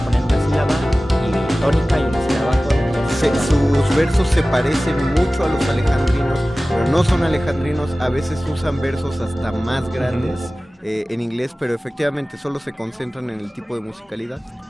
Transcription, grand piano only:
0.00 0.12 E5 medium
0.00 0.12 G5 medium
0.12 0.51 F5 medium
0.12 0.50 A5 medium
0.29 0.89 G2 medium
0.29 0.43 F4 medium
0.29 0.43 G4 medium
0.29 0.44 A4 medium
0.29 0.44 B4 medium
0.29 0.44 E5 loud
0.51 0.68 F4 medium
0.51 0.68 G4 medium
0.51 0.68 A4 medium
0.51 0.68 B4 medium
0.51 0.68 E5 loud
0.82 1.00 F4 medium
0.82 1.00 G4 medium
0.82 1.00 A4 medium
0.82 1.01 B4 medium
0.82 1.01 E5 loud
1.10 1.24 F4 loud
1.10 1.24 G4 medium
1.10 1.24 A4 medium
1.10 1.24 B4 medium
1.10 1.24 E5 loud
1.32 1.48 F4 loud
1.32 1.48 G4 medium
1.32 1.48 A4 medium
1.32 1.48 B4 medium
1.32 1.49 E5 loud
1.61 1.80 F4 loud
1.61 1.80 G4 medium
1.61 1.80 A4 medium
1.61 1.80 B4 medium
1.61 1.80 D5 loud
1.90 2.49 C3 medium
1.90 2.04 F4 medium
1.90 2.04 G4 medium
1.90 2.04 A#4 medium
1.90 2.04 C5 medium
1.90 2.04 F5 loud
2.13 2.29 F4 loud
2.13 2.29 G4 medium
2.13 2.29 A#4 medium
2.13 2.29 C5 medium
2.13 2.29 F5 loud
2.42 2.60 F4 medium
2.42 2.60 G4 medium
2.42 2.60 A#4 medium
2.42 2.60 C5 medium
2.42 2.61 G5 loud
2.70 2.84 F4 medium
2.70 2.84 G4 medium
2.70 2.85 A#4 medium
2.70 2.85 C5 medium
2.70 2.85 F5 loud
2.93 3.09 F4 loud
2.93 3.09 G4 medium
2.93 3.10 A#4 medium
2.93 3.10 C5 medium
2.93 3.09 D5 loud
3.21 3.40 F4 medium
3.21 3.40 G4 medium
3.21 3.40 A#4 medium
3.21 3.40 C5 medium
3.21 3.40 E5 loud
3.49 4.10 G2 medium
3.49 3.64 F4 medium
3.49 3.64 G4 medium
3.49 3.65 A4 medium
3.49 3.65 B4 medium
3.49 3.64 E5 medium
3.73 3.96 F4 medium
3.73 3.96 G4 medium
3.73 3.96 A4 medium
3.73 3.96 B4 medium
3.73 3.96 E5 medium
4.13 4.30 F4 medium
4.13 4.30 G4 medium
4.13 4.30 A4 medium
4.13 4.30 B4 medium
4.13 4.30 F5 medium
4.43 4.68 F4 medium
4.43 4.69 G4 medium
4.43 4.68 A4 medium
4.43 4.69 B4 medium
4.43 4.69 E5 medium
4.84 5.05 F4 medium
4.84 5.05 G4 medium
4.84 5.05 A4 medium
4.84 5.05 B4 medium
4.84 5.05 E5 medium
5.15 5.83 C3 medium
5.15 5.31 F4 medium
5.15 5.31 G4 medium
5.15 5.31 A#4 medium
5.15 5.31 C5 medium
5.15 5.32 F5 medium
5.40 5.66 F4 medium
5.40 5.66 G4 medium
5.40 5.66 A#4 medium
5.40 5.66 C5 medium
5.40 5.66 G5 medium
5.85 6.05 F4 medium
5.85 6.05 G4 medium
5.85 6.05 A#4 medium
5.85 6.05 C5 medium
5.85 6.05 F5 medium
6.19 6.49 F4 medium
6.19 6.50 G4 medium
6.19 6.50 A#4 medium
6.19 6.50 C5 medium
6.19 6.50 F5 medium
6.70 6.95 F4 medium
6.70 6.95 G4 medium
6.70 6.95 A#4 medium
6.70 6.95 C5 medium
6.70 6.95 F5 loud
7.06 10.45 F2 medium
7.06 10.43 F4 medium
7.06 10.44 A4 medium
7.06 10.46 C5 medium
7.10 10.47 F5 medium

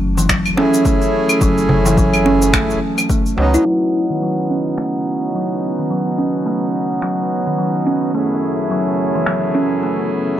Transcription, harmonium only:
0.55 2.78 A3 medium
0.55 2.78 C#4 medium
0.55 2.79 E4 medium
0.55 2.80 G#4 loud
3.37 3.93 F#3 loud
3.37 3.62 B3 medium
3.37 3.64 C#4 loud
3.37 3.65 D#4 loud
3.64 8.11 B3 medium
3.64 8.11 C#4 medium
3.64 8.12 D#4 medium
3.68 8.13 F#4 medium
8.13 10.39 F#2 medium
8.13 10.39 A3 medium
8.13 10.39 C#4 medium
8.13 10.39 E4 medium
8.13 10.39 G#4 medium

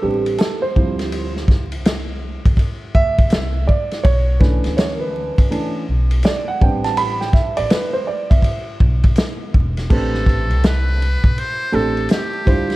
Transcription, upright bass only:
0.03 0.35 A1 medium
0.76 1.73 D2 medium
1.73 2.36 C2 medium
2.46 2.57 E2 medium
2.95 3.27 D2 medium
3.33 3.64 C2 medium
4.05 4.57 B1 loud
4.66 5.29 D2 medium
5.38 5.50 C#2 medium
5.89 6.20 B1 medium
6.62 7.45 A1 medium
7.58 7.70 A1 medium
8.31 8.43 C2 medium
8.81 9.13 B1 medium
9.55 9.86 E1 medium
9.91 10.51 A1 loud
10.51 11.14 C2 medium
11.24 11.36 B1 medium
11.74 12.05 A1 medium
12.47 12.75 D2 medium

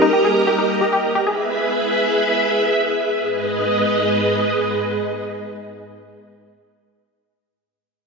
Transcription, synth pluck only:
0.02 0.09 D#4 medium
0.13 0.21 G4 medium
0.24 0.40 G#4 medium
0.47 0.55 G4 medium
0.59 0.74 D#4 medium
0.81 0.89 G4 medium
0.93 1.08 G4 medium
1.15 1.23 G4 medium
1.27 1.34 G#4 medium

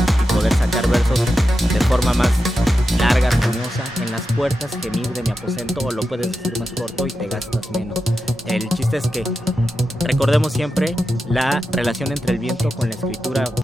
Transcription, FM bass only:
0.29 0.37 A#1 medium
0.41 0.48 A#1 medium
0.62 0.70 A#1 medium
0.84 0.91 A#1 medium
1.16 1.24 A#2 medium
1.27 1.34 A#1 medium
1.59 1.67 A#1 loud
1.70 1.78 A#1 medium
2.02 2.10 A#1 loud
2.13 2.21 A#1 medium
2.35 2.42 A#1 medium
2.56 2.64 A#1 medium
2.88 2.96 A#1 medium
3.00 3.07 A#1 medium
3.32 3.40 G#1 loud
3.43 3.50 A#2 medium

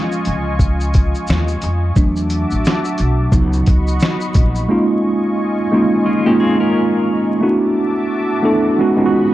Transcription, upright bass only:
0.27 1.11 C#2 medium
1.29 1.58 D#2 medium
1.63 1.92 F2 medium
1.97 2.43 E2 loud
2.52 2.63 A1 medium
3.00 3.29 B1 medium
3.33 3.62 C#2 loud
3.68 3.97 C#2 medium
4.36 4.65 A#1 medium

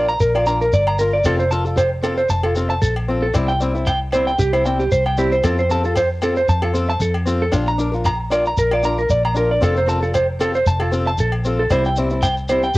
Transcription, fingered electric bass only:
0.00 0.17 A#1 loud
0.20 0.69 A#1 loud
0.73 1.22 G1 loud
1.26 2.26 F1 loud
2.30 2.79 F1 loud
2.82 3.31 A#1 loud
3.36 4.36 C2 loud
4.39 4.88 C2 medium
4.92 5.40 C2 loud
5.44 6.45 F2 loud
6.48 6.97 F2 medium
7.00 7.49 F2 loud
7.52 8.53 A#1 loud
8.57 9.06 A#1 medium
9.09 9.58 A#1 loud
9.62 10.63 F1 loud
10.66 11.15 F1 loud
11.19 11.67 A#1 loud
11.70 12.72 C2 loud

